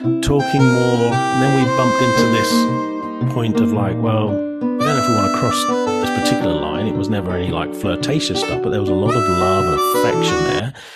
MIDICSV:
0, 0, Header, 1, 3, 480
1, 0, Start_track
1, 0, Tempo, 530973
1, 32, Time_signature, 4, 2, 24, 8
1, 9579, End_track
2, 0, Start_track
2, 0, Title_t, "Harmonica"
2, 0, Program_c, 0, 22
2, 351, Note_on_c, 0, 79, 83
2, 506, Note_off_c, 0, 79, 0
2, 532, Note_on_c, 0, 70, 93
2, 985, Note_off_c, 0, 70, 0
2, 1006, Note_on_c, 0, 67, 94
2, 1473, Note_on_c, 0, 72, 102
2, 1487, Note_off_c, 0, 67, 0
2, 2872, Note_off_c, 0, 72, 0
2, 4345, Note_on_c, 0, 76, 106
2, 4992, Note_on_c, 0, 74, 87
2, 5005, Note_off_c, 0, 76, 0
2, 5163, Note_on_c, 0, 71, 76
2, 5177, Note_off_c, 0, 74, 0
2, 5294, Note_off_c, 0, 71, 0
2, 5300, Note_on_c, 0, 69, 82
2, 5458, Note_on_c, 0, 67, 91
2, 5471, Note_off_c, 0, 69, 0
2, 5772, Note_off_c, 0, 67, 0
2, 8199, Note_on_c, 0, 76, 98
2, 8817, Note_off_c, 0, 76, 0
2, 8830, Note_on_c, 0, 74, 93
2, 8981, Note_off_c, 0, 74, 0
2, 8986, Note_on_c, 0, 71, 92
2, 9136, Note_on_c, 0, 69, 81
2, 9149, Note_off_c, 0, 71, 0
2, 9304, Note_on_c, 0, 66, 90
2, 9318, Note_off_c, 0, 69, 0
2, 9579, Note_off_c, 0, 66, 0
2, 9579, End_track
3, 0, Start_track
3, 0, Title_t, "Steel-string acoustic guitar"
3, 0, Program_c, 1, 25
3, 0, Note_on_c, 1, 60, 59
3, 34, Note_on_c, 1, 48, 68
3, 41, Note_on_c, 1, 64, 58
3, 352, Note_off_c, 1, 60, 0
3, 356, Note_on_c, 1, 60, 57
3, 477, Note_off_c, 1, 48, 0
3, 519, Note_on_c, 1, 48, 66
3, 822, Note_off_c, 1, 64, 0
3, 842, Note_on_c, 1, 64, 58
3, 959, Note_off_c, 1, 48, 0
3, 996, Note_on_c, 1, 48, 72
3, 1305, Note_off_c, 1, 60, 0
3, 1320, Note_on_c, 1, 60, 69
3, 1437, Note_off_c, 1, 48, 0
3, 1485, Note_on_c, 1, 48, 69
3, 1780, Note_off_c, 1, 64, 0
3, 1791, Note_on_c, 1, 64, 62
3, 1921, Note_off_c, 1, 48, 0
3, 1934, Note_off_c, 1, 64, 0
3, 1937, Note_off_c, 1, 60, 0
3, 1948, Note_on_c, 1, 48, 75
3, 1952, Note_on_c, 1, 55, 66
3, 1959, Note_on_c, 1, 58, 61
3, 1965, Note_on_c, 1, 63, 60
3, 1975, Note_on_c, 1, 70, 65
3, 2251, Note_off_c, 1, 58, 0
3, 2262, Note_on_c, 1, 58, 63
3, 2392, Note_off_c, 1, 48, 0
3, 2420, Note_on_c, 1, 48, 71
3, 2724, Note_off_c, 1, 63, 0
3, 2735, Note_on_c, 1, 63, 62
3, 2868, Note_off_c, 1, 48, 0
3, 2901, Note_on_c, 1, 48, 80
3, 3195, Note_off_c, 1, 58, 0
3, 3206, Note_on_c, 1, 58, 65
3, 3348, Note_off_c, 1, 48, 0
3, 3382, Note_on_c, 1, 46, 62
3, 3667, Note_off_c, 1, 46, 0
3, 3670, Note_on_c, 1, 45, 67
3, 3844, Note_off_c, 1, 63, 0
3, 3846, Note_off_c, 1, 55, 0
3, 3853, Note_off_c, 1, 45, 0
3, 3858, Note_off_c, 1, 70, 0
3, 3860, Note_on_c, 1, 43, 69
3, 3861, Note_off_c, 1, 58, 0
3, 3874, Note_on_c, 1, 62, 60
3, 4169, Note_on_c, 1, 59, 62
3, 4308, Note_off_c, 1, 43, 0
3, 4338, Note_on_c, 1, 43, 69
3, 4657, Note_off_c, 1, 62, 0
3, 4660, Note_on_c, 1, 62, 62
3, 4787, Note_off_c, 1, 43, 0
3, 4825, Note_on_c, 1, 43, 70
3, 5126, Note_off_c, 1, 59, 0
3, 5136, Note_on_c, 1, 59, 66
3, 5271, Note_off_c, 1, 43, 0
3, 5303, Note_on_c, 1, 43, 71
3, 5618, Note_off_c, 1, 62, 0
3, 5621, Note_on_c, 1, 62, 63
3, 5750, Note_off_c, 1, 43, 0
3, 5766, Note_off_c, 1, 59, 0
3, 5777, Note_off_c, 1, 62, 0
3, 5782, Note_on_c, 1, 54, 59
3, 5784, Note_on_c, 1, 50, 71
3, 5788, Note_on_c, 1, 62, 56
3, 6092, Note_off_c, 1, 62, 0
3, 6096, Note_on_c, 1, 62, 59
3, 6231, Note_off_c, 1, 50, 0
3, 6281, Note_on_c, 1, 50, 65
3, 6595, Note_on_c, 1, 69, 62
3, 6720, Note_off_c, 1, 50, 0
3, 6755, Note_on_c, 1, 50, 76
3, 7057, Note_off_c, 1, 62, 0
3, 7087, Note_on_c, 1, 62, 66
3, 7197, Note_off_c, 1, 50, 0
3, 7237, Note_on_c, 1, 50, 69
3, 7541, Note_off_c, 1, 69, 0
3, 7544, Note_on_c, 1, 67, 65
3, 7615, Note_off_c, 1, 67, 0
3, 7615, Note_on_c, 1, 69, 55
3, 7679, Note_off_c, 1, 50, 0
3, 7687, Note_off_c, 1, 54, 0
3, 7697, Note_on_c, 1, 50, 74
3, 7703, Note_on_c, 1, 66, 57
3, 7704, Note_off_c, 1, 62, 0
3, 7705, Note_off_c, 1, 69, 0
3, 8017, Note_on_c, 1, 62, 62
3, 8150, Note_off_c, 1, 50, 0
3, 8185, Note_on_c, 1, 50, 76
3, 8489, Note_off_c, 1, 66, 0
3, 8500, Note_on_c, 1, 66, 58
3, 8635, Note_off_c, 1, 50, 0
3, 8671, Note_on_c, 1, 50, 73
3, 8974, Note_off_c, 1, 62, 0
3, 8985, Note_on_c, 1, 62, 70
3, 9118, Note_off_c, 1, 50, 0
3, 9162, Note_on_c, 1, 52, 61
3, 9466, Note_off_c, 1, 52, 0
3, 9470, Note_on_c, 1, 50, 61
3, 9579, Note_off_c, 1, 50, 0
3, 9579, Note_off_c, 1, 62, 0
3, 9579, Note_off_c, 1, 66, 0
3, 9579, End_track
0, 0, End_of_file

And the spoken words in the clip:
talking more. And then we bumped into this point of like, well, we don't know if we want to cross this particular line. It was never any like flirtatious stuff, but there was a lot of love and affection there